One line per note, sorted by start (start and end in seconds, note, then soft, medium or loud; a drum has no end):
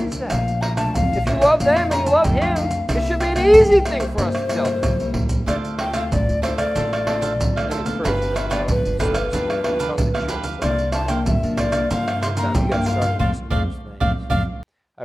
0.00 0.21 D2 medium
0.00 0.28 D3 medium
0.00 0.10 F3 medium
0.00 0.10 A#3 medium
0.00 0.11 D4 medium
0.12 0.73 F3 medium
0.12 0.73 A3 medium
0.12 0.74 D4 medium
0.12 pandeiro medium
0.12 maracas medium
0.30 0.96 A#1 medium
0.30 0.92 A#2 medium
0.30 0.63 F5 loud
0.30 pandeiro medium
0.30 tamborim medium
0.30 maracas medium
0.30 surdo medium
0.48 pandeiro soft
0.48 maracas soft
0.61 0.76 A#5 loud
0.61 pandeiro medium
0.61 tamborim medium
0.77 1.22 F3 medium
0.77 1.22 A3 medium
0.77 1.22 D4 medium
0.77 0.96 A5 loud
0.77 pandeiro medium
0.77 tamborim medium
0.77 maracas medium
0.95 1.09 F2 medium
0.95 1.57 F2 medium
0.95 1.26 F5 medium
0.95 pandeiro medium
0.95 maracas medium
0.95 surdo loud
1.13 1.53 A#1 medium
1.13 pandeiro soft
1.13 maracas soft
1.26 1.46 F3 medium
1.26 1.47 A3 medium
1.26 1.47 D4 medium
1.26 1.57 E5 medium
1.26 pandeiro medium
1.26 tamborim medium
1.26 maracas medium
1.26 surdo medium
1.42 pandeiro medium
1.42 tamborim medium
1.42 maracas medium
1.60 2.15 F2 medium
1.60 2.22 A#2 medium
1.60 1.79 F3 medium
1.60 1.79 A3 medium
1.60 1.80 D4 medium
1.60 1.90 F5 medium
1.60 pandeiro medium
1.60 maracas medium
1.60 surdo medium
1.76 pandeiro soft
1.76 tamborim medium
1.76 maracas soft
1.91 2.35 F3 medium
1.91 2.35 A3 medium
1.91 2.36 D4 medium
1.91 2.08 A#5 medium
1.91 pandeiro medium
1.91 tamborim medium
1.91 maracas medium
2.06 2.25 A5 medium
2.06 pandeiro medium
2.06 maracas medium
2.24 2.79 F2 loud
2.24 2.86 F2 soft
2.24 2.50 G5 medium
2.24 pandeiro medium
2.24 maracas medium
2.24 surdo loud
2.41 2.84 F3 medium
2.41 2.84 A3 medium
2.41 2.85 D4 medium
2.41 pandeiro soft
2.41 tamborim medium
2.41 maracas soft
2.50 2.58 G5 medium
2.56 2.89 F5 medium
2.56 pandeiro medium
2.56 maracas medium
2.71 pandeiro medium
2.71 maracas medium
2.89 3.55 C2 medium
2.89 3.50 C3 medium
2.89 3.19 G3 medium
2.89 3.20 A#3 medium
2.89 3.20 E4 medium
2.89 3.22 E5 medium
2.89 pandeiro medium
2.89 tamborim medium
2.89 maracas medium
2.89 surdo medium
3.06 pandeiro soft
3.06 maracas soft
3.20 3.36 G5 medium
3.20 pandeiro medium
3.20 tamborim medium
3.20 maracas medium
3.35 3.79 G3 medium
3.35 3.80 A#3 medium
3.35 3.80 E4 medium
3.35 3.88 G5 medium
3.35 pandeiro medium
3.35 tamborim medium
3.35 maracas medium
3.53 4.15 G2 medium
3.53 3.67 G2 medium
3.53 pandeiro medium
3.53 maracas medium
3.53 surdo loud
3.70 4.11 C2 medium
3.70 pandeiro soft
3.70 maracas soft
3.84 4.12 G3 soft
3.84 4.12 A#3 medium
3.84 4.13 E4 medium
3.84 4.00 E5 medium
3.84 pandeiro medium
3.84 tamborim medium
3.84 maracas medium
4.00 4.06 C5 medium
4.00 pandeiro medium
4.00 tamborim medium
4.00 maracas medium
4.18 4.82 G2 medium
4.18 4.79 C3 medium
4.18 4.37 G3 medium
4.18 4.37 A#3 medium
4.18 4.37 E4 medium
4.18 5.11 C5 medium
4.18 pandeiro medium
4.18 maracas medium
4.18 surdo medium
4.35 pandeiro soft
4.35 tamborim medium
4.35 maracas soft
4.49 4.80 G3 medium
4.49 4.80 A#3 medium
4.49 4.81 E4 medium
4.49 pandeiro medium
4.49 tamborim medium
4.49 maracas medium
4.65 pandeiro medium
4.65 tamborim medium
4.65 maracas medium
4.83 5.12 C2 medium
4.83 5.44 G2 medium
4.83 pandeiro medium
4.83 tamborim medium
4.83 maracas medium
4.83 surdo loud
5.00 5.43 G3 medium
5.00 5.43 A#3 medium
5.00 5.43 E4 medium
5.00 pandeiro soft
5.00 maracas soft
5.14 5.43 D2 medium
5.14 pandeiro medium
5.14 surdo loud
5.29 pandeiro medium
5.29 maracas medium
5.29 surdo medium
5.46 6.14 D2 medium
5.46 6.08 D3 medium
5.46 5.90 A3 medium
5.46 5.91 C4 medium
5.46 5.77 D4 medium
5.46 5.91 F4 medium
5.46 5.78 A4 medium
5.46 5.78 C5 medium
5.46 5.55 D5 loud
5.46 5.78 F5 medium
5.46 pandeiro medium
5.46 tamborim medium
5.46 maracas medium
5.46 surdo medium
5.65 pandeiro soft
5.65 maracas soft
5.78 5.93 D4 medium
5.78 5.93 A4 medium
5.78 5.93 C5 medium
5.78 5.94 F5 medium
5.78 5.95 G5 loud
5.78 pandeiro medium
5.78 tamborim medium
5.93 6.38 A3 medium
5.93 6.38 C4 medium
5.93 6.04 D4 medium
5.93 6.38 F4 medium
5.93 6.04 A4 medium
5.93 6.04 C5 medium
5.93 6.04 F5 medium
5.93 6.10 F5 medium
5.93 pandeiro medium
5.93 tamborim medium
5.93 maracas medium
6.12 6.26 A1 medium
6.12 6.73 A2 medium
6.12 6.42 D5 medium
6.12 pandeiro medium
6.12 maracas medium
6.12 surdo loud
6.29 6.70 D2 medium
6.29 pandeiro soft
6.29 maracas soft
6.42 6.62 A3 medium
6.42 6.62 C4 medium
6.42 6.58 D4 medium
6.42 6.63 F4 medium
6.42 6.58 A4 medium
6.42 6.57 C5 medium
6.42 6.57 F5 medium
6.42 pandeiro medium
6.42 tamborim medium
6.42 maracas medium
6.58 6.74 A4 soft
6.58 6.74 C5 soft
6.58 7.68 D5 medium
6.58 6.74 F5 soft
6.58 pandeiro medium
6.58 tamborim medium
6.58 maracas medium
6.75 7.41 A1 medium
6.75 7.37 D3 medium
6.75 7.03 A3 medium
6.75 7.03 C4 medium
6.75 6.90 D4 medium
6.75 7.04 F4 medium
6.75 6.91 A4 medium
6.75 6.91 C5 medium
6.75 6.91 F5 medium
6.75 pandeiro medium
6.75 maracas medium
6.75 surdo medium
6.93 7.06 A4 soft
6.93 7.06 C5 soft
6.93 7.07 F5 soft
6.93 pandeiro soft
6.93 tamborim medium
6.93 maracas soft
7.07 7.38 A3 medium
7.07 7.38 C4 medium
7.07 7.20 D4 soft
7.07 7.38 F4 medium
7.07 7.20 A4 medium
7.07 7.21 C5 medium
7.07 7.21 F5 medium
7.07 pandeiro medium
7.07 tamborim medium
7.21 7.32 D4 medium
7.21 7.32 A4 medium
7.21 7.32 C5 medium
7.21 7.32 F5 medium
7.21 pandeiro medium
7.21 maracas medium
7.41 7.95 D2 loud
7.41 8.02 A2 medium
7.41 pandeiro medium
7.41 maracas medium
7.41 surdo loud
7.56 7.84 A3 medium
7.56 7.84 C4 medium
7.56 7.84 F4 medium
7.56 7.70 A4 soft
7.56 7.70 C5 soft
7.56 7.70 F5 medium
7.56 pandeiro soft
7.56 tamborim medium
7.56 maracas soft
7.70 7.86 D4 medium
7.70 7.86 A4 medium
7.70 7.85 C5 medium
7.70 7.85 F5 medium
7.70 pandeiro medium
7.70 maracas medium
7.86 8.47 F3 medium
7.86 8.47 B3 medium
7.86 8.47 D4 medium
7.86 8.03 A4 soft
7.86 8.02 C5 soft
7.86 8.02 F5 soft
7.86 pandeiro medium
7.86 maracas medium
8.04 8.71 G1 medium
8.04 8.66 G2 medium
8.04 8.33 D4 medium
8.04 8.34 G4 medium
8.04 8.34 B4 medium
8.04 8.39 B4 medium
8.04 8.34 F5 medium
8.04 pandeiro medium
8.04 tamborim medium
8.04 maracas medium
8.04 surdo medium
8.22 pandeiro soft
8.22 maracas soft
8.34 8.49 D4 medium
8.34 8.49 G4 soft
8.34 8.49 B4 medium
8.34 8.54 E5 loud
8.34 8.50 F5 medium
8.34 pandeiro medium
8.34 tamborim medium
8.34 maracas medium
8.50 8.95 F3 medium
8.50 8.95 B3 medium
8.50 8.60 D4 medium
8.50 8.95 D4 medium
8.50 8.61 G4 medium
8.50 8.61 B4 medium
8.50 8.69 D5 medium
8.50 8.61 F5 medium
8.50 pandeiro medium
8.50 tamborim medium
8.50 maracas medium
8.68 8.83 D2 medium
8.68 9.31 D3 medium
8.68 9.00 B4 medium
8.68 pandeiro medium
8.68 maracas medium
8.68 surdo loud
8.85 9.27 G1 medium
8.85 pandeiro soft
8.85 maracas soft
8.99 9.20 F3 medium
8.99 9.20 B3 medium
8.99 9.15 D4 medium
8.99 9.20 D4 medium
8.99 9.15 G4 medium
8.99 9.18 A4 medium
8.99 9.15 B4 medium
8.99 9.14 F5 medium
8.99 pandeiro medium
8.99 tamborim medium
8.99 surdo medium
9.14 9.32 G4 soft
9.14 9.32 B4 soft
9.14 10.30 B4 medium
9.14 9.31 F5 medium
9.14 pandeiro medium
9.14 tamborim medium
9.14 maracas medium
9.33 9.89 D2 medium
9.33 9.95 G2 medium
9.33 9.61 F3 medium
9.33 9.61 B3 medium
9.33 9.48 D4 medium
9.33 9.61 D4 medium
9.33 9.48 G4 medium
9.33 9.48 B4 medium
9.33 9.48 F5 medium
9.33 pandeiro medium
9.33 maracas medium
9.33 surdo medium
9.50 9.63 G4 soft
9.50 9.63 B4 soft
9.50 9.64 F5 soft
9.50 pandeiro soft
9.50 tamborim medium
9.50 maracas soft
9.64 9.96 F3 medium
9.64 9.96 B3 medium
9.64 9.78 D4 soft
9.64 9.96 D4 medium
9.64 9.78 G4 soft
9.64 9.78 B4 medium
9.64 9.79 F5 medium
9.64 pandeiro medium
9.64 tamborim medium
9.79 9.90 D4 medium
9.79 9.90 G4 medium
9.79 9.90 B4 medium
9.79 9.90 F5 medium
9.79 pandeiro medium
9.79 maracas medium
9.98 10.53 D2 medium
9.98 10.59 D3 soft
9.98 pandeiro medium
9.98 maracas medium
9.98 surdo loud
10.14 10.57 F3 medium
10.14 10.58 B3 medium
10.14 10.58 D4 medium
10.14 10.28 G4 soft
10.14 10.28 B4 soft
10.14 10.29 F5 soft
10.14 pandeiro soft
10.14 tamborim medium
10.14 maracas soft
10.28 10.44 D4 medium
10.28 10.45 G4 medium
10.28 10.44 B4 medium
10.28 10.43 F5 medium
10.28 pandeiro medium
10.28 maracas medium
10.44 10.61 G4 soft
10.44 10.61 B4 soft
10.44 10.60 F5 soft
10.44 pandeiro medium
10.44 maracas medium
10.62 11.28 C2 medium
10.62 11.23 C3 medium
10.62 10.93 F3 medium
10.62 10.93 A#3 medium
10.62 10.93 D4 medium
10.62 10.92 A#4 medium
10.62 10.93 C5 medium
10.62 10.92 D5 medium
10.62 10.94 F5 medium
10.62 pandeiro medium
10.62 tamborim medium
10.62 maracas medium
10.62 surdo medium
10.79 pandeiro soft
10.79 maracas soft
10.92 11.08 A#4 soft
10.92 11.08 C5 medium
10.92 11.09 F5 medium
10.92 11.10 A5 medium
10.92 pandeiro medium
10.92 tamborim medium
10.92 maracas medium
11.08 11.37 F3 medium
11.08 11.37 A#3 medium
11.08 11.37 D4 medium
11.08 11.19 A#4 medium
11.08 11.19 C5 medium
11.08 11.19 F5 medium
11.08 11.26 G5 medium
11.08 pandeiro medium
11.08 tamborim medium
11.08 maracas medium
11.26 11.88 G2 medium
11.26 11.40 G2 medium
11.26 11.60 E5 medium
11.26 pandeiro medium
11.26 maracas medium
11.26 surdo loud
11.43 11.85 C2 medium
11.43 11.70 F3 medium
11.43 11.70 A#3 medium
11.43 11.70 D4 medium
11.43 pandeiro soft
11.43 maracas soft
11.57 11.73 A#4 medium
11.57 11.73 C5 medium
11.57 11.91 D5 medium
11.57 11.71 F5 medium
11.57 pandeiro medium
11.57 tamborim medium
11.57 maracas medium
11.57 surdo medium
11.72 11.84 F3 medium
11.72 11.85 A#3 medium
11.72 11.85 D4 medium
11.72 11.89 C5 soft
11.72 11.89 F5 medium
11.72 pandeiro medium
11.72 tamborim medium
11.72 maracas medium
11.90 12.46 G2 medium
11.90 12.52 C3 medium
11.90 12.21 F3 medium
11.90 12.21 A#3 medium
11.90 12.22 D4 medium
11.90 12.06 A#4 medium
11.90 12.06 C5 medium
11.90 12.06 F5 medium
11.90 12.22 F5 medium
11.90 pandeiro medium
11.90 maracas medium
11.90 surdo medium
12.07 12.21 C5 soft
12.07 12.22 F5 soft
12.07 pandeiro soft
12.07 tamborim medium
12.07 maracas soft
12.21 12.36 A#4 soft
12.21 12.37 C5 soft
12.21 12.37 F5 medium
12.21 12.28 C6 medium
12.21 pandeiro medium
12.21 tamborim medium
12.21 maracas medium
12.37 12.65 F3 medium
12.37 12.65 A#3 medium
12.37 12.66 D4 medium
12.37 12.47 A#4 medium
12.37 12.48 C5 medium
12.37 12.48 F5 medium
12.37 12.57 A#5 medium
12.37 pandeiro medium
12.37 maracas medium
12.55 13.16 G2 medium
12.55 13.10 G2 medium
12.55 12.88 G5 medium
12.55 pandeiro medium
12.55 maracas medium
12.55 surdo loud
12.72 13.15 F3 medium
12.72 13.15 A#3 medium
12.72 13.15 D4 medium
12.72 12.86 C5 soft
12.72 12.87 F5 medium
12.72 pandeiro soft
12.72 tamborim medium
12.72 maracas soft
12.86 13.02 A#4 medium
12.86 13.01 C5 medium
12.86 13.19 F5 medium
12.86 13.00 F5 medium
12.86 pandeiro medium
13.01 13.18 C5 soft
13.01 13.17 F5 soft
13.01 pandeiro medium
13.01 maracas medium
13.19 13.32 F2 loud
13.19 13.30 F3 medium
13.19 13.30 A3 medium
13.19 13.30 C4 loud
13.19 13.30 C5 medium
13.19 13.30 D5 medium
13.19 13.30 F5 medium
13.19 surdo medium
13.50 13.64 F2 medium
13.50 13.62 F3 loud
13.50 13.61 A3 medium
13.50 13.62 C4 loud
13.50 13.62 C5 medium
13.50 13.62 D5 loud
13.50 13.62 F5 medium
13.50 surdo loud
14.00 14.13 F2 medium
14.00 14.11 F3 medium
14.00 14.11 A3 medium
14.00 14.11 C4 medium
14.00 14.11 C5 medium
14.00 14.11 D5 medium
14.00 14.11 F5 medium
14.00 surdo loud
14.30 14.44 F2 medium
14.30 14.41 F3 medium
14.30 14.41 A3 medium
14.30 14.41 C4 medium
14.30 14.41 C5 medium
14.30 14.41 D5 medium
14.30 14.42 F5 medium
14.30 14.41 F5 medium
14.30 surdo loud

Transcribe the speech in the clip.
is that? If you love them and you love Him, it should be an easy thing for us to tell them. It's then encouraging them to come to Sunday school and come to church to learn the Bible. It's then the time you got started on some of those things. I